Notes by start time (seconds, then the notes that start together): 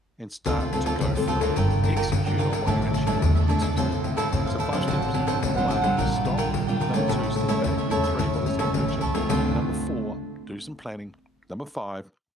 0.45 D2 D3 C4 F4 A4 C5 D5, pandeiro
0.60 pandeiro
0.73 C4 F4 A4 C5 D5, pandeiro
0.86 F4 A4 C5 D5, pandeiro
1.01 D2 A2, pandeiro
1.15 C4 F4 A4 C5 D5, pandeiro
1.27 F4 A4 C5 D5, pandeiro
1.41 D4 F4 A4 A#4 C5 D5, pandeiro
1.56 G1 G3 F4 A#4 D5 G5, pandeiro
1.70 pandeiro
1.83 D4 F4 A#4, pandeiro
1.96 F4 A#4 D5 G5, pandeiro
2.12 G1 D3, pandeiro
2.26 D4 F4 A#4 D5 G5, pandeiro
2.38 F4 A#4 D5 G5, pandeiro
2.52 A#4 D5 G5, pandeiro
2.66 A1 A2 A3 D4 E4 A4 D5 E5, pandeiro
2.82 pandeiro
2.93 D4 A4 D5 E5, pandeiro
3.06 A3 D4 E4 A4 D5 E5, pandeiro
3.22 E2 E3, pandeiro
3.35 A4 D5 E5, pandeiro
3.48 A3 D4 E4 A4 D5 E5, pandeiro
3.61 A4 D5 E5, pandeiro
3.77 A1 A2 F3 C4 E4 A4 C5 F5, pandeiro
3.92 pandeiro
4.04 F3 C4 E4, pandeiro
4.17 E4 A4 C5 F5, pandeiro
4.33 A2 F3 C4 E4, pandeiro
4.46 A4 C5 F5, pandeiro
4.58 E4 A4 C5 F5, pandeiro
4.72 F#3 C4 D4 A4 C5 F5, pandeiro
4.87 A1 A2 D4 A4 C5 F#5, pandeiro
5.02 pandeiro
5.14 F#3 C4 D4 A4 C5 F#5, pandeiro
5.27 D4 A4 C5 F#5, pandeiro
5.43 A1 A2, pandeiro
5.56 F#3 C4 D4 A4 C5 F#5, pandeiro
5.68 D4 A4 C5 F#5, pandeiro
5.81 G3 D4 F4 A4 C5 F#5, pandeiro
5.97 A#1 A#2 F4 A#4 D5 G5, pandeiro
6.13 pandeiro
6.25 G3 D4 F4, pandeiro
6.37 F4 A#4 D5 G5, pandeiro
6.54 A#1 A#2, pandeiro
6.67 G3 D4 F4 A#4 D5 G5, pandeiro
6.80 F4 A#4 D5 G5, pandeiro
6.93 A3 C#4 E4 A#4 D5 G5, pandeiro
7.08 A1 A2 E4 A4 C#5 E5, pandeiro
7.23 pandeiro
7.35 E4 A4 C#5 E5, pandeiro
7.48 A3 C#4 E4 A4 C#5 E5, pandeiro
7.64 E2 E3, pandeiro
7.77 A4 C#5 E5, pandeiro
7.90 A3 C#4 E4 A4 C#5 E5, pandeiro
8.04 A4 C#5 E5, pandeiro
8.18 E2 A2 E4 A4 C#5 E5, pandeiro
8.33 pandeiro
8.46 G1 A3 C#4 E4, pandeiro
8.59 E4 A4 C#5 E5, pandeiro
8.74 A1 E3 A3 C#4 E4, pandeiro
8.88 A4 C#5 E5, pandeiro
9.01 C#2 E4 A4 C#5 E5, pandeiro
9.14 A3 C4 F4 A4 C#5 E5, pandeiro
9.29 D2 D3 A3 C4 F4 A4 C5 D5, pandeiro